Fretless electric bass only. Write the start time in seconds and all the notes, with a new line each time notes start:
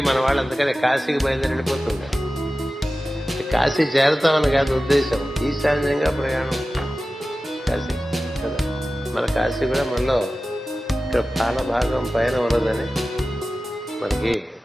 Already playing: C#2
0.28 C#2
1.20 C#2
1.43 E2
1.90 C#2
2.13 C#2
2.82 G#1
3.51 G#1
4.44 G#1
4.67 C2
5.14 G#1
5.37 G#1
6.06 C#2
6.75 C#2
7.67 C#2
7.90 E2
8.36 C#2
8.59 C#2
9.28 G#1
9.97 G#1
10.89 G#1
11.13 C2
11.59 G#1
11.81 G#1
12.50 C#2
13.19 C#2
14.11 C#2